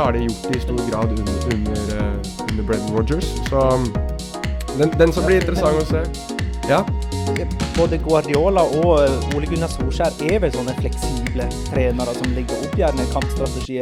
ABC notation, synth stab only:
X:1
M:4/4
L:1/16
Q:"Swing 16ths" 1/4=123
K:Ebm
V:1 name="Synth stab"
[DFGB]3 [DFGB] z2 [DFGB] z3 [DFGB]3 [DFGd]2 z | [CEGB]3 [CEGB] z2 [CEGB] z3 [CEGB]3 [CEGc]2 z | [CEFA]3 [CEFA] z2 [CEFA] z3 [CEFA]3 [CEFB]2 z | [B,DFA]3 [B,DFA] z2 [B,DFA] z4 [B,DFA]3 [B,DFA]2 |
[DFGB]3 [DFGB] z2 [DFGB] z3 [DFGB]3 [DFGd]2 z | [CEGB]3 [CEGB] z2 [CEGB] z3 [CEGB]3 [CEGc]2 z | [CEFA]3 [CEFA] z2 [CEFA] z3 [CEFA]3 [CEFB]2 z |]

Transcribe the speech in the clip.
har de gjort i stor grad under, under, uh, under Brendan Rogers. Så den, den som blir interessant men, å se Ja? Både Guardiola og eh, Ole Gunnar Solskjær er vel sånne fleksible trenere som legger opp gjerne kampstrategi